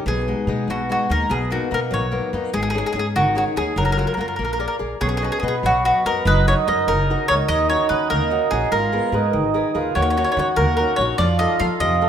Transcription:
0.06 B1 B2 G#4
0.28 G#3 B3 D#4
0.47 B2 G#3 B3 D#4
0.68 B1 B2 F#4
0.89 G#3 B3 D#4 F#4
1.09 D#2 G#3 B3 D#4 A#4
1.29 B1 B2 G#4
1.51 A#3 B3 D#4 F#4
1.71 B2 A#3 B3 D#4 A#4
1.91 B1 F#3 C#5
2.12 A#3 B3 D#4
2.33 F#2 A#3 B3 D#4
2.53 G#1 G#3 G#4
2.63 G#4
2.70 C#4 G#4
2.75 D#4 G#4
2.86 G#4
2.93 G#2 C#4 D#4 G#4
2.99 G#4
3.16 G#1 D#3 F#4
3.35 C#4 D#4 F#4 G#4
3.56 D#2 C#4 D#4 G#4
3.76 F#1 F#3 A#4
3.85 A#4
3.92 A#4
3.97 F4 F#4 A#4
4.07 A#4
4.14 F#2 F4 A#4
4.18 F#4 A#4
4.28 A#4
4.36 A#1 A#3 A#4
4.45 A#4
4.53 A#4
4.59 G#4 A#4 D5
4.68 A#4
4.79 A#1 G#4 A#4 D5
5.01 B1 B3 C#4 G#4
5.09 G#4
5.17 G#4
5.22 F#4 G#4 B4 D#5
5.32 G#4
5.40 B2 F#4 G#4
5.44 B3 B4 D#5
5.48 G#4
5.63 B1 F#3 F#4
5.85 F#4 B4 D#5
6.05 F#2 F#4 A#4 B4 D#5
6.25 F#1 F#3 D#4 B4
6.47 D#4 F#4 A#4 C#5
6.67 F#2 D#4 F#4 A#4 D#5
6.87 F#1 C#3 A#4
7.10 D#4 F#4 A#4
7.28 C#2 D#4 F#4 A#4 C#5
7.48 D#2 D#3 D#4 D#5
7.70 C#4 D#4 F#4 C#5
7.89 D#3 C#4 D#4 F#4 B4
8.10 D#2 A#3 A#4
8.30 C#4 D#4 F#4
8.51 A#1 C#4 D#4 F#4 G#4
8.72 G#1 G#3 F4 A#4
8.92 B3 G#4 A#4
9.12 G#2 D#4 G#4 A#4 B4
9.33 G#1 D#3
9.54 G#4 A#4 B4
9.75 D#2 F4 G#4 A#4 B4
9.95 D#2 D#3 F#4 C#5
10.02 C#5
10.10 C#5
10.17 C#4 D#4 F#4 C#5
10.24 C#5
10.32 C#5
10.37 D#3 C#4 D#4 F#4 C#5
10.56 D#2 A#3 A#4
10.77 C#4 D#4 F#4 A#4
10.96 A#1 C#4 C#5
11.01 D#4 F#4
11.18 F2 F3 F4 D5
11.39 D#4 F4 A4 D#5
11.59 F3 D#4 F4 A4 F5
11.80 F2 C3 D#5
12.01 D#4 F4 A4

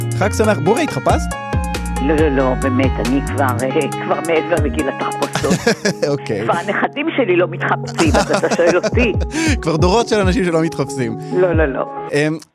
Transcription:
Already playing: A#2 G#3 C#4 G#4
0.01 closed hi-hat
0.12 closed hi-hat
0.22 F2 A#4
0.34 closed hi-hat
0.44 A#2 A#4, closed hi-hat
0.66 G#4
0.77 closed hi-hat
0.88 A#4
1.09 A#1 F5, kick, closed hi-hat
1.31 C#5 G#5, closed hi-hat
1.53 A#1 C5, kick
1.64 closed hi-hat
1.74 A#1 A#4, snare, clap
1.86 closed hi-hat
1.96 G#4, cross-stick, closed hi-hat
2.18 G#1 C#3 G#3 D#4 G#4, kick, closed hi-hat
2.40 F#4
2.61 G#2 F#4 C#6, closed hi-hat
2.83 G#1 G#4 A#5, kick
3.05 F#4, snare, clap
3.27 G#2, closed hi-hat
3.38 closed hi-hat
3.49 closed hi-hat
3.59 closed hi-hat
3.70 G#4
3.81 closed hi-hat
3.92 G#4, closed hi-hat
4.14 F#4
4.25 closed hi-hat
4.36 G#4
4.57 D#2 D#5, kick, closed hi-hat
4.79 C#5 G#5, closed hi-hat
5.01 G#4
5.12 closed hi-hat
5.23 snare, clap
5.33 closed hi-hat
5.44 cross-stick, closed hi-hat
5.55 closed hi-hat
5.66 C#3 A#3 G#4 A#4
5.88 G#4
6.10 G#4 G#5, closed hi-hat
6.31 A#4 F5
6.53 G#4, snare, clap
6.75 closed hi-hat
6.86 closed hi-hat
7.07 closed hi-hat
7.18 A#4, closed hi-hat
7.40 A#4, closed hi-hat
7.62 G#4
7.83 A#4, closed hi-hat
8.05 F5, kick
8.27 C#5 G#5, closed hi-hat
8.49 C5
8.60 snare, closed hi-hat
8.70 A#4, snare, clap
8.92 G#4, kick, closed hi-hat
9.03 closed hi-hat
9.14 D#3 C#4 G#4, kick, closed hi-hat
9.36 F#4
9.46 kick
9.57 F#4 C#6, closed hi-hat
9.79 G#4 A#5, kick
10.01 F#4, snare, clap
10.22 kick, closed hi-hat
10.33 closed hi-hat
10.55 closed hi-hat
10.66 G#4, closed hi-hat
10.88 G#4, closed hi-hat
11.10 F#4
11.31 G#4, closed hi-hat
11.53 D#5, kick
11.75 C#5 G#5, closed hi-hat, reverse cymbal
11.97 G#4

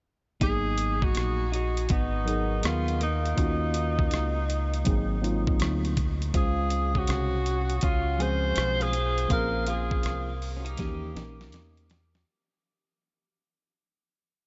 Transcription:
0.40 G#1 F#3 A#3 B3 D#4 G#4, kick, closed hi-hat
0.78 closed hi-hat
1.02 D#4 F#4, kick
1.15 A#1, cross-stick, closed hi-hat
1.52 D#4 F#4, closed hi-hat
1.77 closed hi-hat
1.89 G#1 B3 D#4, kick, closed hi-hat
2.25 F#3 B3 D#4 G#4 A#4, closed hi-hat
2.63 D#2 B3 F4, cross-stick, closed hi-hat
2.88 closed hi-hat
3.01 A#3 D#4, closed hi-hat
3.26 closed hi-hat
3.36 D#2 A#3 C#4 D#4 F4 F#4, kick, closed hi-hat
3.74 closed hi-hat
3.99 kick
4.11 C#2, cross-stick, closed hi-hat
4.50 closed hi-hat
4.74 closed hi-hat
4.85 G#1 F#3 A#3 C4 D#4 G#4, kick, closed hi-hat
5.21 F#3 A#3 C4 D#4 F4, closed hi-hat
5.47 kick
5.60 D2, cross-stick, closed hi-hat
5.85 closed hi-hat
5.97 kick, closed hi-hat
6.22 closed hi-hat
6.33 C#2 C#3 G#3 C#4 F4 G#4 C5, kick, closed hi-hat
6.70 closed hi-hat
6.95 C#4 F#4, kick
7.07 C2, cross-stick, closed hi-hat
7.46 closed hi-hat
7.70 closed hi-hat
7.81 C#2 C#4 F4, kick, closed hi-hat
8.18 F3 G#3 C4 C#4 G#4 C5, closed hi-hat
8.56 B1, cross-stick, closed hi-hat
8.80 F4 G#4, closed hi-hat
8.93 closed hi-hat
9.18 closed hi-hat
9.28 A#1 F3 A#3 C4 C#4 F4 G#4 A#4, kick, closed hi-hat
9.67 F4 G#4, closed hi-hat
9.91 kick
10.03 C2, cross-stick, closed hi-hat
10.42 open hi-hat
10.57 C#4 F#4
10.65 D#4 G4, closed hi-hat
10.77 D#2 E3 A#3 C#4 D#4 G4, kick, snare, closed hi-hat
11.14 A#1 E3 A#3 C#4 D#4 A#4, snare, closed hi-hat
11.41 snare
11.52 E2, snare, closed hi-hat
11.77 closed hi-hat
11.90 snare, closed hi-hat
12.15 snare

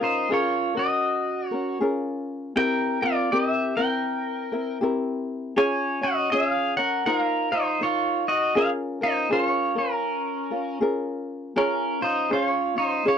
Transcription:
0.00 C#4 D#4 F4 A#4 C5
0.29 C#4 F4 G#4 A#4
0.34 C#5
0.75 C#4 F#4 A#4
0.79 D#5
1.47 C#5
1.51 C#4 A#4
1.80 C#4 F4 G#4 A#4
2.56 C4 E4 G4 A#4 G5
3.02 C4 F4 A#4 D5
3.32 C4 E4 G4 A#4 D#5
3.50 E5
3.77 C4 E4 A#4 G5
4.52 C4 E4 A#4
4.81 C4 E4 G4 A#4
5.57 C#4 F4 G#4 C#5 G#5
6.01 C#4 F#4 C#5 D#5
6.32 C#4 F4 G#4 C#5 E5
6.50 F5
6.77 C#4 A#4 C#5 F#5
7.06 D#4 F4 A#4 C5 F#5
7.18 F5
7.52 D#4 F4 C5
7.81 D#4 F4 A#4 C#5
8.28 F#4 D#5
8.55 C#4 F4 G#4 A#4 F5
9.01 C#4 D#4 F4 A#4 C5
9.30 C#4 F4 G#4 A#4 C5
9.45 C#5
9.75 C#4 F4 A#4
10.51 C#4 F4 A#4
10.81 C#4 F4 G#4 A#4
11.56 C#4 F4 G#4 A#4 C#5
12.02 C#4 D#4 F4 C5
12.30 C#4 F4 G#4 C5 C#5
12.34 F4
12.45 C#5
12.76 C#4 D#4 F4 C5
13.05 C#4 F4 G#4 C#5

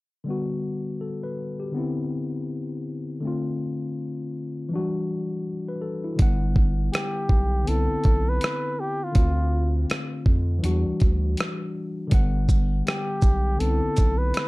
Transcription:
0.24 D3 G3
0.28 B3 F#4
1.01 A4
1.23 B4
1.60 G4
1.72 D3 B3
1.76 C4 E4
3.21 D3 A3
3.25 C4 F4
4.69 E3 F#3
4.73 G3 D4 F#4
5.68 B4
5.82 A4
6.04 E4
6.16 G1 D3 G3, kick, closed hi-hat
6.20 B3 F#5
6.56 kick
6.93 G4, cross-stick, closed hi-hat
7.29 B1, kick
7.63 D3 B3
7.67 C2 C4 E4 A4, closed hi-hat
7.91 B1
8.04 B1, kick, closed hi-hat
8.29 B4
8.41 cross-stick, closed hi-hat
8.80 G4
9.04 F4
9.11 D3 A3, closed hi-hat
9.15 D2 C4 F4, kick
9.90 cross-stick, closed hi-hat
10.26 F2, kick
10.59 E3 F#3
10.63 E2 D4 F#4, closed hi-hat
10.68 G3
10.87 D2
11.00 D2, kick, closed hi-hat
11.37 cross-stick, closed hi-hat
12.07 D3 G3, closed hi-hat
12.12 G1 B3 F#5, kick
12.49 kick, shaker
12.87 G4, cross-stick, closed hi-hat
13.22 B1, kick, shaker
13.56 D3 B3 A4
13.60 C2 C4 D#4, closed hi-hat
13.70 E4
13.84 B1
13.96 B1, kick, closed hi-hat, shaker
14.18 B4
14.34 cross-stick, closed hi-hat

